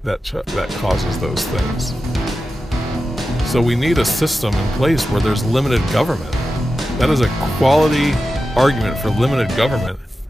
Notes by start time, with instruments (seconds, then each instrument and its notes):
0.47 snare
0.69 snare
0.90 picked electric bass E1, overdriven electric guitar E2 B2 E3, tonewheel organ E3 B3 F#4, kick, open hi-hat
1.13 picked electric bass E1, overdriven electric guitar E2 B2, open hi-hat
1.36 snare, open hi-hat
1.47 picked electric bass E1, overdriven electric guitar E2 B2
1.58 picked electric bass D2, overdriven electric guitar D3 A3, kick, open hi-hat
1.69 picked electric bass E1, overdriven electric guitar E2 B2
1.82 open hi-hat
2.04 picked electric bass E1, overdriven electric guitar E2 B2, open hi-hat
2.15 picked electric bass A1, overdriven electric guitar A2 E3, kick
2.26 snare, open hi-hat
2.49 open hi-hat
2.72 picked electric bass E1, overdriven electric guitar E2 B2 E3, kick, open hi-hat
2.94 picked electric bass E1, overdriven electric guitar E2 B2, open hi-hat
3.17 snare, open hi-hat
3.29 picked electric bass E1, overdriven electric guitar E2 B2
3.40 picked electric bass D2, overdriven electric guitar D3 A3, kick, open hi-hat
3.51 picked electric bass E1, overdriven electric guitar E2 B2
3.62 open hi-hat
3.85 picked electric bass E1, overdriven electric guitar E2 B2, open hi-hat
3.96 picked electric bass A1, overdriven electric guitar A2 E3, kick
4.07 snare, open hi-hat
4.30 open hi-hat
4.53 picked electric bass E1, overdriven electric guitar E2 B2 E3, kick, open hi-hat
4.75 picked electric bass E1, overdriven electric guitar E2 B2, open hi-hat
4.97 snare, open hi-hat
5.09 picked electric bass E1, overdriven electric guitar E2 B2
5.19 picked electric bass D2, overdriven electric guitar D3 A3, kick, open hi-hat
5.31 picked electric bass E1, overdriven electric guitar E2 B2
5.43 open hi-hat
5.65 picked electric bass E1, overdriven electric guitar E2 B2, open hi-hat
5.76 picked electric bass A1, overdriven electric guitar A2 E3, kick
5.87 snare, open hi-hat
6.10 open hi-hat
6.33 picked electric bass E1, overdriven electric guitar E2 B2 E3, kick, open hi-hat
6.56 picked electric bass E1, overdriven electric guitar E2 B2, open hi-hat
6.78 snare, open hi-hat
6.89 picked electric bass E1, overdriven electric guitar E2 B2
7.00 picked electric bass D2, overdriven electric guitar D3 A3, kick, open hi-hat
7.12 picked electric bass E1, overdriven electric guitar E2 B2
7.23 picked electric bass A1, overdriven electric guitar A2 E3 A3, kick, open hi-hat
7.45 picked electric bass F#1, overdriven electric guitar F#2 C#3 F#3, open hi-hat
7.70 snare
7.80 picked electric bass E1, overdriven electric guitar E2 B2, snare
7.91 picked electric bass C2, overdriven electric guitar C3 G3 C4, snare
8.02 snare
8.13 picked electric bass E1, overdriven electric guitar E2 B2 E3, lead electric guitar E5, kick, crash
8.36 picked electric bass E1, overdriven electric guitar E2 B2, lead electric guitar G5, kick, open hi-hat
8.58 picked electric bass E1, overdriven electric guitar E2 B2, lead electric guitar G5, snare, open hi-hat
8.81 overdriven electric guitar E2 B2, lead electric guitar E5, kick, open hi-hat
9.04 picked electric bass B1, overdriven electric guitar E2 B2, lead electric guitar G5, open hi-hat
9.26 picked electric bass E1, overdriven electric guitar E2 B2, lead electric guitar E5, open hi-hat
9.49 picked electric bass E1, overdriven electric guitar E2 B2, lead electric guitar D5, snare, open hi-hat
9.61 lead electric guitar E5
9.71 picked electric bass E1, overdriven electric guitar E2 B2, open hi-hat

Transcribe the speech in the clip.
that that causes those things. So we need a system in place where there's limited government. That is a quality argument for limited government